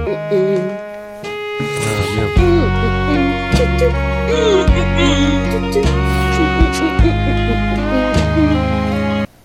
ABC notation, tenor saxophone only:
X:1
M:6/8
L:1/8
Q:3/8=52
K:Ebmix
V:1 name="Tenor saxophone"
A,3 A3 | [K:Gblyd] G2 F2 D E | D2 z G3 | F2 E2 C D |]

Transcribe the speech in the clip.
hum, hum. Ah, merde.